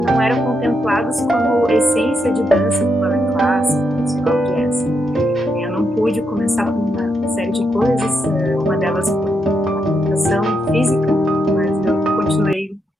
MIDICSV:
0, 0, Header, 1, 2, 480
1, 0, Start_track
1, 0, Key_signature, -3, "minor"
1, 0, Tempo, 805369
1, 61, Time_signature, 3, 2, 24, 8
1, 1501, Tempo, 881057
1, 3901, Tempo, 855920
1, 4861, Tempo, 803213
1, 7188, End_track
2, 0, Start_track
2, 0, Title_t, "Felt piano"
2, 0, Program_c, 0, 0
2, 0, Control_c, 0, 64, 127
2, 0, Note_on_c, 0, 53, 42
2, 0, Note_on_c, 0, 56, 46
2, 0, Note_on_c, 0, 58, 36
2, 0, Note_on_c, 0, 67, 43
2, 0, Note_on_c, 0, 80, 82
2, 45, Note_on_c, 0, 79, 85
2, 54, Note_on_c, 0, 48, 55
2, 71, Control_c, 0, 64, 0
2, 73, Note_off_c, 0, 53, 0
2, 73, Note_off_c, 0, 58, 0
2, 73, Note_off_c, 0, 67, 0
2, 73, Note_off_c, 0, 80, 0
2, 75, Note_off_c, 0, 56, 0
2, 174, Control_c, 0, 64, 127
2, 218, Note_on_c, 0, 62, 43
2, 381, Note_on_c, 0, 63, 38
2, 473, Note_off_c, 0, 62, 0
2, 539, Note_off_c, 0, 63, 0
2, 542, Note_on_c, 0, 62, 45
2, 705, Note_on_c, 0, 60, 39
2, 771, Note_off_c, 0, 79, 0
2, 773, Note_on_c, 0, 77, 78
2, 797, Note_off_c, 0, 62, 0
2, 861, Note_on_c, 0, 62, 44
2, 958, Note_off_c, 0, 60, 0
2, 1005, Note_on_c, 0, 72, 77
2, 1012, Note_on_c, 0, 63, 47
2, 1016, Note_off_c, 0, 77, 0
2, 1115, Note_off_c, 0, 62, 0
2, 1178, Note_on_c, 0, 62, 43
2, 1270, Note_off_c, 0, 63, 0
2, 1341, Note_on_c, 0, 60, 41
2, 1436, Note_off_c, 0, 62, 0
2, 1474, Note_off_c, 0, 48, 0
2, 1494, Note_off_c, 0, 72, 0
2, 1497, Note_on_c, 0, 74, 80
2, 1503, Note_off_c, 0, 60, 0
2, 1503, Note_on_c, 0, 43, 57
2, 1510, Control_c, 0, 64, 0
2, 1594, Control_c, 0, 64, 127
2, 1658, Note_on_c, 0, 59, 42
2, 1822, Note_on_c, 0, 60, 35
2, 1915, Note_off_c, 0, 59, 0
2, 1976, Note_off_c, 0, 74, 0
2, 1977, Note_on_c, 0, 79, 82
2, 1980, Note_off_c, 0, 60, 0
2, 1987, Note_on_c, 0, 59, 43
2, 2139, Note_on_c, 0, 50, 38
2, 2234, Note_off_c, 0, 59, 0
2, 2297, Note_on_c, 0, 59, 40
2, 2388, Note_off_c, 0, 50, 0
2, 2448, Note_off_c, 0, 79, 0
2, 2452, Note_on_c, 0, 71, 72
2, 2462, Note_on_c, 0, 62, 44
2, 2547, Note_off_c, 0, 59, 0
2, 2620, Note_on_c, 0, 59, 37
2, 2710, Note_off_c, 0, 62, 0
2, 2777, Note_on_c, 0, 50, 37
2, 2872, Note_off_c, 0, 59, 0
2, 2911, Note_off_c, 0, 43, 0
2, 2933, Note_off_c, 0, 71, 0
2, 2936, Note_off_c, 0, 50, 0
2, 2936, Note_on_c, 0, 72, 65
2, 2942, Control_c, 0, 64, 0
2, 2944, Note_on_c, 0, 46, 48
2, 3036, Control_c, 0, 64, 127
2, 3107, Note_on_c, 0, 62, 36
2, 3272, Note_on_c, 0, 63, 32
2, 3363, Note_off_c, 0, 62, 0
2, 3428, Note_off_c, 0, 63, 0
2, 3434, Note_on_c, 0, 62, 38
2, 3597, Note_on_c, 0, 58, 35
2, 3686, Note_off_c, 0, 62, 0
2, 3760, Note_on_c, 0, 62, 39
2, 3846, Note_off_c, 0, 58, 0
2, 3905, Note_off_c, 0, 72, 0
2, 3910, Note_on_c, 0, 58, 40
2, 4009, Note_off_c, 0, 62, 0
2, 4071, Note_on_c, 0, 62, 38
2, 4169, Note_off_c, 0, 58, 0
2, 4235, Note_on_c, 0, 58, 33
2, 4331, Note_off_c, 0, 62, 0
2, 4376, Note_off_c, 0, 46, 0
2, 4394, Note_off_c, 0, 58, 0
2, 4400, Note_on_c, 0, 48, 45
2, 4400, Note_on_c, 0, 79, 43
2, 4402, Control_c, 0, 64, 0
2, 4484, Control_c, 0, 64, 127
2, 4516, Note_on_c, 0, 86, 38
2, 4585, Note_off_c, 0, 79, 0
2, 4639, Note_on_c, 0, 51, 31
2, 4639, Note_on_c, 0, 75, 38
2, 4701, Note_off_c, 0, 86, 0
2, 4758, Note_on_c, 0, 67, 36
2, 4821, Note_off_c, 0, 75, 0
2, 4872, Note_on_c, 0, 55, 33
2, 4873, Note_on_c, 0, 75, 40
2, 4878, Note_on_c, 0, 62, 36
2, 4943, Note_off_c, 0, 67, 0
2, 4999, Note_on_c, 0, 86, 40
2, 5016, Note_off_c, 0, 51, 0
2, 5065, Note_off_c, 0, 75, 0
2, 5090, Note_off_c, 0, 55, 0
2, 5093, Note_off_c, 0, 62, 0
2, 5119, Note_on_c, 0, 75, 39
2, 5121, Note_on_c, 0, 55, 38
2, 5189, Note_off_c, 0, 86, 0
2, 5238, Note_on_c, 0, 67, 37
2, 5308, Note_off_c, 0, 75, 0
2, 5344, Note_off_c, 0, 55, 0
2, 5352, Note_on_c, 0, 75, 45
2, 5353, Note_on_c, 0, 55, 40
2, 5353, Note_on_c, 0, 62, 42
2, 5427, Note_off_c, 0, 67, 0
2, 5477, Note_on_c, 0, 86, 46
2, 5543, Note_off_c, 0, 75, 0
2, 5567, Note_off_c, 0, 55, 0
2, 5567, Note_off_c, 0, 62, 0
2, 5591, Note_on_c, 0, 51, 37
2, 5591, Note_on_c, 0, 75, 41
2, 5665, Note_off_c, 0, 86, 0
2, 5711, Note_on_c, 0, 67, 44
2, 5782, Note_off_c, 0, 75, 0
2, 5811, Note_off_c, 0, 48, 0
2, 5827, Note_on_c, 0, 46, 52
2, 5827, Note_on_c, 0, 79, 48
2, 5830, Note_off_c, 0, 51, 0
2, 5831, Note_off_c, 0, 67, 0
2, 5841, Control_c, 0, 64, 0
2, 5921, Control_c, 0, 64, 127
2, 5952, Note_on_c, 0, 87, 45
2, 6023, Note_off_c, 0, 79, 0
2, 6078, Note_on_c, 0, 51, 46
2, 6078, Note_on_c, 0, 75, 47
2, 6145, Note_off_c, 0, 87, 0
2, 6198, Note_on_c, 0, 67, 48
2, 6269, Note_off_c, 0, 75, 0
2, 6320, Note_on_c, 0, 75, 48
2, 6322, Note_on_c, 0, 55, 44
2, 6324, Note_on_c, 0, 63, 47
2, 6388, Note_off_c, 0, 67, 0
2, 6437, Note_on_c, 0, 87, 48
2, 6461, Note_off_c, 0, 51, 0
2, 6509, Note_off_c, 0, 75, 0
2, 6535, Note_off_c, 0, 55, 0
2, 6536, Note_off_c, 0, 63, 0
2, 6557, Note_on_c, 0, 55, 47
2, 6557, Note_on_c, 0, 75, 52
2, 6628, Note_off_c, 0, 87, 0
2, 6675, Note_on_c, 0, 67, 49
2, 6747, Note_off_c, 0, 75, 0
2, 6784, Note_off_c, 0, 55, 0
2, 6793, Note_on_c, 0, 55, 45
2, 6794, Note_on_c, 0, 63, 52
2, 6794, Note_on_c, 0, 75, 53
2, 6864, Note_off_c, 0, 67, 0
2, 6907, Note_on_c, 0, 87, 53
2, 6981, Note_off_c, 0, 75, 0
2, 7003, Note_off_c, 0, 55, 0
2, 7004, Note_off_c, 0, 63, 0
2, 7025, Note_on_c, 0, 51, 46
2, 7027, Note_on_c, 0, 75, 49
2, 7094, Note_off_c, 0, 87, 0
2, 7138, Note_on_c, 0, 67, 49
2, 7188, Note_off_c, 0, 46, 0
2, 7188, Note_off_c, 0, 51, 0
2, 7188, Note_off_c, 0, 67, 0
2, 7188, Note_off_c, 0, 75, 0
2, 7188, End_track
0, 0, End_of_file